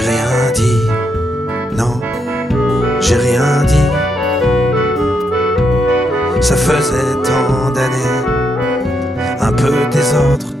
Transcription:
0.05 A3 D4 F#4 A4 D5
0.29 A3 D4 F#4 A4 B4
0.56 A1 A4
0.87 A3 C#4 E4 A4
1.14 E2
1.47 A3 C#4 E4 A4
1.72 A1
2.00 A3 C#4 E4 A4
2.25 A3 C#4 E4 A4
2.49 B1 D4 G#4
2.81 B3 D4 F#4 A4 B4
3.06 F#2 F#4 B4
3.38 B3 D4 F#4 A4 B4
3.62 B1 F#4 C#5
3.90 B3 D4 F#4 B4 D5
4.16 B3 D4 F#4 A4 B4 C#5
4.41 B1 F#4 B4
4.72 B3 D4 F#4 A4 B4
4.97 D4 G#4
5.01 F#2
5.28 B3 D4 F#4 A4
5.33 F#4 B4
5.55 B1 F#4 B4
5.86 B3 D4 F#4 B4
6.06 E4
6.11 B3 D4 F#4 G#4 B4
6.31 F#4 B4
6.36 B1
6.65 B3 D4 F#4 A4
6.69 B4
6.88 F#2 D4 G#4
7.20 B3 F#4 A4
7.24 D4 F#4 B4
7.47 B1 D4 G#4
7.73 D4 F#4
7.77 B3 D4 F#4 B4
7.98 B3 E4 G#4
8.02 D4 F#4 B4
8.22 F#4 A4
8.27 B1
8.56 B3 D4 F#4 G#4 B4
8.83 F#2 F#4 C#5
9.16 B3 D4 F#4 B4
9.40 B1 F#4 A4
9.70 B3 D4 F#4 B4
9.91 B3 D4 F#4 G#4 B4
9.95 B4
10.14 G#4 B4
10.20 C#2

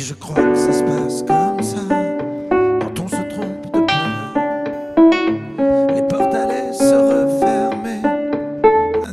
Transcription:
0.36 D2 D3 B3 D4 F#4
0.68 D4
0.98 D3
1.29 G4
1.58 A2
1.90 D4
2.19 D3
2.51 F#4
2.81 D2
3.12 D4
3.42 D3
3.74 E4
3.88 G4
4.05 A2
4.35 D4
4.66 D3
4.97 E4
5.12 F#4
5.27 A2
5.58 C#4
5.89 E3
6.20 G4
6.50 E2
6.80 C#4
7.11 E3
7.42 G4
7.72 G2
8.04 D4
8.33 D3
8.64 A4
8.94 D2

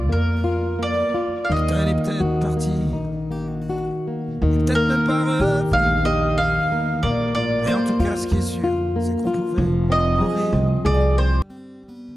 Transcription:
Already playing: D5
0.09 F2 A#3 A#4
0.44 F4
0.79 A#3 D5
1.14 F4
1.44 F5
1.49 D#2 D#3 D#5
1.85 A#3
2.20 D#2 F#4
2.57 A#3
2.92 A#1 D#4
3.31 A#3
3.70 F#4
4.08 A#3
4.42 D#2 D#3
4.75 A#3 A#4
5.09 D#4
5.40 A#1 G4
5.71 A#1 D#4 F5
6.05 G4 D#5
6.38 D#4 F5
6.72 A#3
7.03 A#1 A#3 D5
7.35 F4 D5
7.67 A#3 C5
7.99 F2 F4
8.31 F2 A#3
8.64 F4
8.96 A#3
9.27 F4
9.58 F1 F3
9.90 C4 D#5
10.21 G#4
10.52 C2 C4
10.85 C2 G#4 D5
11.18 C4 C5

